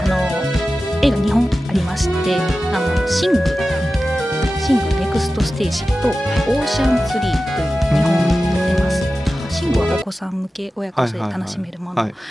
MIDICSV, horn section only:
0, 0, Header, 1, 2, 480
1, 0, Start_track
1, 0, Key_signature, 4, "minor"
1, 0, Tempo, 484653
1, 56, Time_signature, 4, 2, 24, 8
1, 9924, End_track
2, 0, Start_track
2, 0, Title_t, "Horn section"
2, 0, Program_c, 0, 61
2, 2107, Note_on_c, 0, 56, 72
2, 2109, Note_on_c, 0, 64, 71
2, 2109, Note_on_c, 0, 71, 74
2, 2176, Note_off_c, 0, 56, 0
2, 2177, Note_off_c, 0, 71, 0
2, 2178, Note_off_c, 0, 64, 0
2, 2348, Note_on_c, 0, 69, 75
2, 2348, Note_on_c, 0, 73, 86
2, 2349, Note_on_c, 0, 61, 80
2, 2440, Note_off_c, 0, 69, 0
2, 2440, Note_off_c, 0, 73, 0
2, 2441, Note_off_c, 0, 61, 0
2, 2458, Note_on_c, 0, 61, 91
2, 2460, Note_on_c, 0, 69, 86
2, 2461, Note_on_c, 0, 73, 100
2, 2537, Note_off_c, 0, 61, 0
2, 2538, Note_off_c, 0, 69, 0
2, 2538, Note_off_c, 0, 73, 0
2, 2700, Note_on_c, 0, 71, 115
2, 2701, Note_on_c, 0, 64, 102
2, 2703, Note_on_c, 0, 56, 108
2, 3154, Note_off_c, 0, 71, 0
2, 3155, Note_off_c, 0, 64, 0
2, 3156, Note_off_c, 0, 56, 0
2, 3544, Note_on_c, 0, 58, 103
2, 3545, Note_on_c, 0, 73, 116
2, 3546, Note_on_c, 0, 67, 105
2, 3740, Note_off_c, 0, 58, 0
2, 3740, Note_off_c, 0, 67, 0
2, 3740, Note_off_c, 0, 73, 0
2, 5951, Note_on_c, 0, 56, 68
2, 5951, Note_on_c, 0, 66, 62
2, 5952, Note_on_c, 0, 71, 76
2, 6018, Note_off_c, 0, 56, 0
2, 6019, Note_off_c, 0, 66, 0
2, 6019, Note_off_c, 0, 71, 0
2, 6190, Note_on_c, 0, 61, 74
2, 6190, Note_on_c, 0, 69, 73
2, 6190, Note_on_c, 0, 73, 83
2, 6280, Note_off_c, 0, 61, 0
2, 6280, Note_off_c, 0, 69, 0
2, 6280, Note_off_c, 0, 73, 0
2, 6301, Note_on_c, 0, 69, 89
2, 6301, Note_on_c, 0, 73, 93
2, 6302, Note_on_c, 0, 61, 91
2, 6378, Note_off_c, 0, 69, 0
2, 6378, Note_off_c, 0, 73, 0
2, 6379, Note_off_c, 0, 61, 0
2, 6542, Note_on_c, 0, 66, 107
2, 6543, Note_on_c, 0, 71, 125
2, 6544, Note_on_c, 0, 56, 107
2, 6993, Note_off_c, 0, 66, 0
2, 6993, Note_off_c, 0, 71, 0
2, 6994, Note_off_c, 0, 56, 0
2, 7386, Note_on_c, 0, 52, 97
2, 7386, Note_on_c, 0, 68, 107
2, 7387, Note_on_c, 0, 61, 102
2, 7579, Note_off_c, 0, 52, 0
2, 7579, Note_off_c, 0, 61, 0
2, 7579, Note_off_c, 0, 68, 0
2, 9783, Note_on_c, 0, 56, 73
2, 9783, Note_on_c, 0, 71, 76
2, 9784, Note_on_c, 0, 64, 75
2, 9850, Note_off_c, 0, 56, 0
2, 9851, Note_off_c, 0, 71, 0
2, 9852, Note_off_c, 0, 64, 0
2, 9924, End_track
0, 0, End_of_file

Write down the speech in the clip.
あの 映画2本ありまして、あのシング、うん シングネクストステージと、はい。オーシャンツリーという2本やってます。うんシングはお子さん向け親子で楽しめるもの、はい。